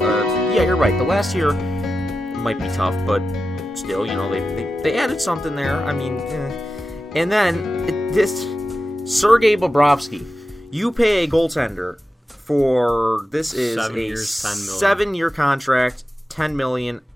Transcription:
Already playing: F#3 B3 D#4 F#4 D#5 B5
0.09 D#4, muted steel-string acoustic guitar stroke
0.34 B3
0.58 D#2 F#3, muted steel-string acoustic guitar stroke
0.83 F#2 D#4 F#4
1.09 F#2 A#3 C#4 A#4
1.35 A#3
1.60 muted steel-string acoustic guitar stroke
1.83 C#4
2.08 muted steel-string acoustic guitar stroke
2.34 G#4
2.59 F#2 A#3 C#4 A#4
2.85 A#3
3.08 muted steel-string acoustic guitar stroke
3.34 C#4
3.58 muted steel-string acoustic guitar stroke
3.84 G#4
4.07 F#2 B3 E4 G#4
4.33 B3
4.58 muted steel-string acoustic guitar stroke
4.84 E4
5.08 muted steel-string acoustic guitar stroke
5.35 G#4
5.63 F#2 B3 D#4 F#4
5.91 B3
6.19 muted steel-string acoustic guitar stroke
6.50 D#4
6.78 muted steel-string acoustic guitar stroke
7.11 G#4
7.44 F#2
7.54 F#3
7.64 A#3
7.74 C#4
7.83 A#4

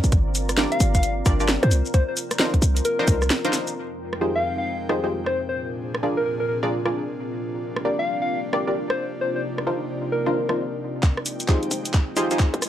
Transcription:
Already playing: C4 F4 A#4 D5
0.04 G#1, closed hi-hat, shaker
0.12 G1, kick, closed hi-hat, shaker
0.35 open hi-hat, shaker
0.49 cross-stick, closed hi-hat, shaker
0.58 D4 F4 G4 A#4 D5, snare, shaker
0.72 F5, closed hi-hat
0.80 G1, open hi-hat, shaker
0.95 F5, kick, closed hi-hat, shaker
1.03 closed hi-hat, shaker
1.26 G1 D4 F4 G4 A#4 D5, kick, cross-stick, open hi-hat, shaker
1.40 D4 F4 G4 A#4 D5, shaker
1.49 snare, shaker
1.63 G2 C5, cross-stick, closed hi-hat
1.71 C2, open hi-hat, shaker
1.86 shaker
1.94 C5, kick, closed hi-hat, shaker
2.08 C5
2.17 open hi-hat, shaker
2.31 cross-stick, closed hi-hat, shaker
2.39 D4 D#4 F4 A#4 C5, snare, shaker
2.54 kick, closed hi-hat
2.62 C2, open hi-hat, shaker
2.77 closed hi-hat, shaker
2.85 A#4, closed hi-hat, shaker
2.99 D4 D#4 F4 A#4 C5, cross-stick
3.08 C2, kick, open hi-hat, shaker
3.22 cross-stick, shaker
3.30 snare, shaker
3.45 D4 D#4 F4 A#4 C5, closed hi-hat
3.53 snare, open hi-hat, shaker
3.67 closed hi-hat, shaker
3.76 F2 G#3 C4 D#4 G5
4.13 cross-stick
4.21 D#4 F4 G4 G#4 C5
4.35 F5
4.58 F5
4.89 D#4 F4 G4 G#4 C5, cross-stick
5.04 D#4 F4 G4 G#4 C5
5.26 C5, cross-stick
5.35 A#2 C4 D4 F4 G#4
5.49 C5
5.58 D5
5.95 cross-stick
6.03 D4 F4 G#4 A#4 D5
6.17 A#4
6.26 A#4
6.40 A#4
6.48 A#4
6.63 D4 F4 G#4 A#4 D5, cross-stick
6.86 D4 F4 G#4 A#4 D5, cross-stick
7.39 G3 A#3 G4
7.76 cross-stick
7.85 D4 F4 G4 A#4 D5
7.99 F5
8.22 F5
8.53 D4 F4 G4 A#4 D5, cross-stick
8.67 D4 F4 G4 A#4 D5
8.90 C5, cross-stick
8.98 C3 A#3 D#4
9.21 C5
9.36 C5
9.58 cross-stick
9.67 D4 D#4 F4 A#4 C5
10.12 A#4
10.26 D4 D#4 F4 A#4 C5, cross-stick
10.49 D4 D#4 F4 A#4 C5, cross-stick
11.03 F1 G#3 C4 D#4 G5, kick, clap, shaker
11.17 cross-stick
11.26 open hi-hat, shaker
11.40 closed hi-hat, shaker
11.48 D#4 F4 G4 G#4 C5, kick, clap, shaker
11.63 closed hi-hat
11.71 F1, open hi-hat, shaker
11.85 closed hi-hat, shaker
11.94 kick, clap, shaker
12.16 F1 D#4 F4 G4 G#4 C5, open hi-hat, shaker
12.31 D#4 F4 G4 G#4 C5, closed hi-hat, shaker
12.39 kick, clap, shaker
12.54 F2, closed hi-hat
12.62 A#1 D4 F4, cross-stick, open hi-hat, shaker

